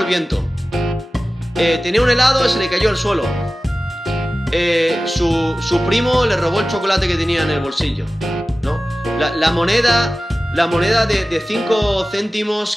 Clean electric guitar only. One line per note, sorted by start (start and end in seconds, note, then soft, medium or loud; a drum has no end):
0.72 0.90 F3 medium
0.72 0.91 G#3 medium
0.72 0.91 C4 loud
0.72 0.91 F4 medium
1.41 muted clean electric guitar stroke soft
1.56 1.74 F3 medium
1.56 1.74 G#3 medium
1.56 1.74 C4 medium
1.56 1.74 F4 medium
2.39 2.57 F3 medium
2.39 2.57 A#3 medium
2.39 2.57 C#4 medium
2.39 2.58 F4 medium
3.22 3.40 F3 medium
3.22 3.40 A#3 medium
3.22 3.41 C#4 medium
3.22 3.41 F4 medium
4.06 4.23 F3 medium
4.06 4.24 G#3 medium
4.06 4.24 C4 medium
4.06 4.24 F4 medium
4.89 5.07 F3 medium
4.89 5.07 G#3 medium
4.89 5.07 C4 medium
4.89 5.07 F4 loud
5.72 5.90 F3 medium
5.72 5.90 A#3 medium
5.72 5.90 C#4 medium
5.72 5.90 F4 loud
6.55 6.73 F3 medium
6.55 6.73 A#3 medium
6.55 6.73 C#4 medium
6.55 6.74 F4 medium
7.38 7.56 F3 medium
7.38 7.56 G#3 medium
7.38 7.56 C4 loud
7.38 7.57 F4 medium
8.06 muted clean electric guitar stroke soft
8.21 8.39 F3 loud
8.21 8.39 G#3 medium
8.21 8.40 C4 medium
8.21 8.40 F4 medium
9.05 9.22 F3 medium
9.05 9.23 A#3 medium
9.05 9.23 C#4 medium
9.05 9.23 F4 medium
9.87 10.06 F3 medium
9.87 10.06 A#3 medium
9.87 10.06 C#4 medium
9.87 10.06 F4 medium
10.70 10.89 F3 medium
10.70 10.89 G#3 medium
10.70 10.89 C4 medium
10.70 10.89 F4 loud
11.54 11.72 F3 medium
11.54 11.72 G#3 medium
11.54 11.72 C4 medium
11.54 11.73 F4 medium